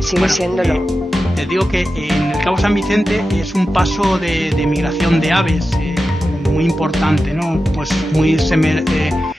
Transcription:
Already playing: D4 G4 A#4
0.04 D6
0.16 A1 A#3, snare, closed hi-hat
0.28 G4
0.40 A#1, closed hi-hat
0.52 A#3
0.64 F1 C4 F4 A4, kick, closed hi-hat
0.77 C6
0.89 F1 A3, closed hi-hat
1.01 F4
1.13 F1 C6, snare, closed hi-hat
1.25 F2 A3
1.37 F1 F4, closed hi-hat
1.49 C6
1.61 A3, kick, closed hi-hat
1.73 F1
1.85 F1 C6, closed hi-hat
1.97 A3
2.10 G1 F4 F5, snare, closed hi-hat
2.22 C6
2.34 A1 A3 A5, closed hi-hat
2.46 F4
2.58 G1 G3 D4 G4 B4, kick, closed hi-hat
2.70 D4
2.82 G1 B5, closed hi-hat
2.94 G3
3.06 G1 D4, snare, closed hi-hat
3.18 G2
3.30 G1 G3, kick, closed hi-hat
3.43 D4
3.55 B5, closed hi-hat
3.67 G1 G3
3.79 G1 D4 G4 B4, kick, closed hi-hat
3.91 B5
4.03 A1 G3, snare, closed hi-hat
4.15 D4
4.27 B1, closed hi-hat
4.40 G3
4.52 A#1 D4 F4 A#4, kick, closed hi-hat
4.64 A#5
4.76 A#1 F3, closed hi-hat
4.88 D4
5.00 A#1 A#5, snare, closed hi-hat
5.12 A#2 F3
5.24 A#1 D4, closed hi-hat
5.36 A#5, mid tom
5.48 F3, kick, closed hi-hat
5.61 A#1
5.72 A#1 A#5, kick, closed hi-hat
5.85 F3
5.97 C2 D4, snare, closed hi-hat
6.09 A#5, mid tom
6.21 D2 F3, closed hi-hat
6.33 D4
6.45 G1 G3 D4 G4 A#4, kick, closed hi-hat
6.57 D4
6.69 G1 A#5, closed hi-hat
6.81 G3
6.94 G1 D4, snare, closed hi-hat
7.06 G2
7.18 G1 G3, kick, closed hi-hat
7.30 D4
7.42 A#5, closed hi-hat
7.54 G1 G3
7.66 G1 D4, kick, closed hi-hat
7.78 A#5
7.90 A1 G3, snare, closed hi-hat
8.02 D4
8.14 A#1 D4 G4 A#4, closed hi-hat
8.27 G3
8.39 F1 C4 F4 A4, kick, closed hi-hat
8.51 C6
8.63 F1 A3, closed hi-hat
8.75 F4
8.87 F1 C6, snare, closed hi-hat
8.99 F2 A3
9.11 F1 F4 A5, closed hi-hat
9.23 C6

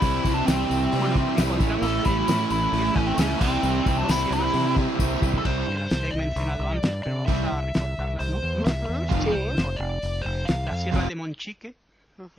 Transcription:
Already playing: E4
0.01 C2 C3 E3 G3 C4 E4 G4 E5, kick, open hi-hat, tambourine
0.25 C2 G3 C4 E4, kick, tambourine
0.34 D4
0.45 C2 C3 E3 G3 C4, snare, open hi-hat, tambourine
0.50 E4
0.70 C2, tambourine
0.92 C3 E3 G3, open hi-hat
0.96 C4 E4
1.15 G3 C4 E4, kick
1.37 C2 E3 G3 C4, snare, open hi-hat, tambourine
1.41 E4
1.59 A1 A2 E3 A3 C#4 E4 A4 E5, kick, tambourine
1.82 A1 A2 E3 A3 C#4 E4 A4, open hi-hat, tambourine
2.05 A1 A3 C#4 E4, kick, tambourine
2.27 A2 E3 A3 C#4 E4, snare, open hi-hat, tambourine
2.50 A1 E4, tambourine
2.72 A1 A2 E3 A3 C#4 E4, open hi-hat
2.95 A1 A3 C#4 E4, kick
3.07 C4
3.17 C#2 E3 A3 C#4 E4, snare, open hi-hat, tambourine
3.39 C2 G3 C4 E4 G4 E5, kick, tambourine, crash
3.43 C3 E3
3.63 C2 C3 E3 G3 C4 E4, tambourine
3.86 C2 G3 C4 E4, kick, tambourine
3.99 D4
4.08 C2 C3 E3 G3 C4 E4, snare, open hi-hat, tambourine
4.30 C2 E4, tambourine
4.53 C3 E3 G3 C4 E4, open hi-hat
4.76 G3 C4 E4, kick
4.99 C2 E3 G3 C4 E4, kick, tambourine
5.21 C2 G3 C4 E4, kick, tambourine
5.34 kick
5.38 A4
5.45 C2 C3 E3 G3 C4 E4 C5, kick, crash
5.67 G2
5.77 C5
5.90 C2, snare, open hi-hat
6.11 C2 E5
6.36 C2, open hi-hat
6.59 C2
6.79 G2 D5
6.83 snare, open hi-hat
7.03 C3 D5
7.26 C2 C3 E3 G3 E4 E5, kick, open hi-hat
7.30 C4
7.52 C2
7.74 C2, snare, open hi-hat
7.98 C2
8.19 C2 C5, open hi-hat
8.43 E2
8.64 C2 E5, snare, open hi-hat
8.85 E2 E5
9.09 F1 F2 C3 A3 C4 F4 F5, kick, open hi-hat
9.14 C3 F3
9.32 C2 C5
9.57 F1, snare, open hi-hat
9.76 F1 D5
10.02 F1, open hi-hat
10.22 F1 C5
10.45 C2 F5, snare, open hi-hat
10.67 F2 F5
10.93 F1 F2 C3 F3 A3 C4 F4, kick, open hi-hat

